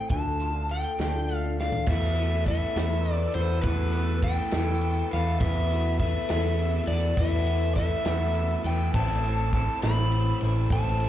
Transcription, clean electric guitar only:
Already playing: A3 C4 E4
0.12 D3
0.41 F4
0.71 A3
1.01 D4
1.29 A3
1.60 D4
1.89 E2 B2 E3 A3 B3 E4
2.19 E3 A3 B3 E4
2.48 E3 A3 B3 E4
2.78 E2 B2 E3 A3 B3 E4
3.37 E3 A3 B3 E4
3.65 E2 B2 E3 A3 B3 E4
3.95 E3 A3 B3 E4
4.25 E3 A3 B3 E4
4.54 E2 B2 E3 A3 B3 E4
5.13 E3 A3 B3 E4
5.41 E2 B2 E3 A3 B3 E4
5.72 E3 A3 B3 E4
6.01 E3 A3 B3 E4
6.30 E2 B2 E3 A3 B3 E4
6.89 E3 A3 B3 E4
7.19 E2 B2 E3 A3 B3 E4
7.48 E3 A3 B3 E4
7.77 E3 A3 B3 E4
8.06 E2 B2 E3 A3 B3 E4
8.66 E3 A3 B3 E4
8.96 A2 E3 A3 C4 E4
9.26 A3 C4 E4
9.55 E3 A3 C4 E4
9.84 A2 E3 A3 C4 E4
10.43 A3 C4 E4
10.72 A2 E3 A3 C4 E4
11.02 A3 C4 E4

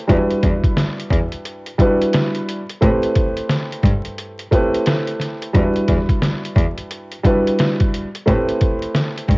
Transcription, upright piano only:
0.07 G3 D4 E4 F#4 B4
1.78 G3 D4 E4 F#4 B4
2.81 A3 C4 E4 G4 B4
4.51 A3 C4 E4 G4 B4
5.53 G3 D4 E4 F#4 B4
7.23 G3 D4 E4 F#4 B4
8.26 A3 C4 E4 G4 B4

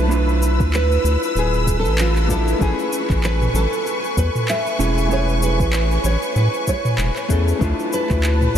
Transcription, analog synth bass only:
Already playing: B1
0.60 D2
1.04 D2
1.35 D1
1.85 A1
2.61 A1
3.10 A1
3.54 A1
4.17 E2
4.79 E1
5.60 A1
6.04 A1
6.36 A2
6.98 E1
7.30 E2
7.61 D2
8.10 D2
8.54 D2

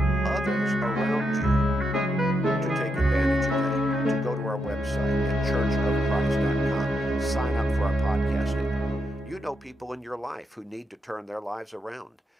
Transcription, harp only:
Already playing: C#3 F#4
0.14 G#3
0.30 C4
0.47 F#4
0.63 G#4
0.79 F#4
0.96 C4
1.12 G#3
1.28 C4
1.44 C#3
1.61 G#3
1.77 C#4
1.94 E4
2.11 G#4
2.28 E4
2.45 C#4
2.62 G#3
2.80 C#4
2.97 C#3
3.15 A3
3.32 C#4
3.50 A3
3.68 A4
3.87 C#4
4.06 A3
4.25 C#4
4.44 A3
4.64 C#3
4.71 C#4
4.78 E4
4.85 G#4
4.92 E5

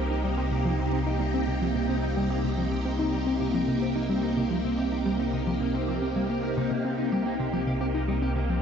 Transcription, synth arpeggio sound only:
0.10 D#4
0.24 G3
0.38 C4
0.51 C3
0.65 F3
0.79 C3
0.93 C4
1.06 D#4
1.20 G3
1.34 C4
1.48 C3
1.62 F3
1.75 C3
1.89 C4
2.03 D#4
2.17 G3
2.30 C4
2.44 C3
2.58 F3
2.72 C3
2.85 C4
2.99 D#4
3.13 G3
3.27 C4
3.40 C3
3.54 F3
3.68 C3
3.82 C4
3.96 D#4
4.09 G3
4.23 C4
4.37 C3
4.51 F3
4.64 C3
4.78 C4
4.92 D#4
5.06 G3
5.20 C4
5.33 C3
5.47 F3
5.61 C3
5.74 C4
5.88 F3
6.02 C4
6.16 G3
6.30 A#3
6.43 C4
6.57 C3
6.71 C3
6.85 C4
6.98 D#4
7.12 G3
7.26 C4
7.40 C3
7.53 F3
7.67 C3
7.81 C4
7.94 D#4
8.08 G3
8.22 C4
8.36 C3
8.50 F3

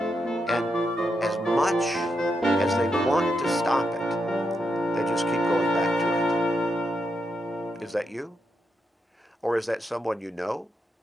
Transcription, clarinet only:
0.00 F4
0.25 F4
0.49 F4
0.73 F4
0.97 F4
1.22 F4
1.46 F4
1.70 F4
1.94 F4
2.18 F4
2.43 D4
2.68 D4
2.93 D#4
3.19 D#4
3.45 D4
3.73 D4
4.01 D4
4.30 D4
4.60 D4

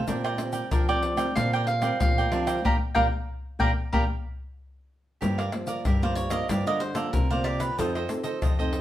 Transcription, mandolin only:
0.71 A#4
0.89 D5
1.36 F5
1.53 G5
1.67 F5
2.00 F5
2.65 F5 G5 A#5
2.95 F5 G5 A#5
3.60 F5 G5 A#5
3.93 F5 G5 A#5

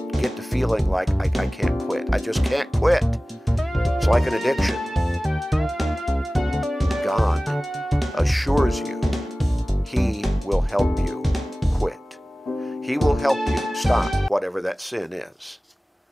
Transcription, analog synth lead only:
3.58 F5
4.14 A#5
4.69 A5
5.25 G5
5.53 F5
6.36 F#5
6.63 D5
6.90 D5
7.18 G5
7.46 F#5
13.30 A5
13.86 G5

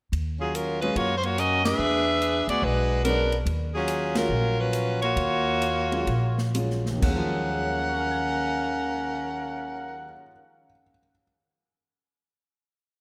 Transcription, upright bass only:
0.12 D#2
0.96 F#2
1.79 E2
2.48 D2
2.62 B1
3.45 D#2
4.29 A#1
5.16 D#2
6.07 A#1
7.02 D#2

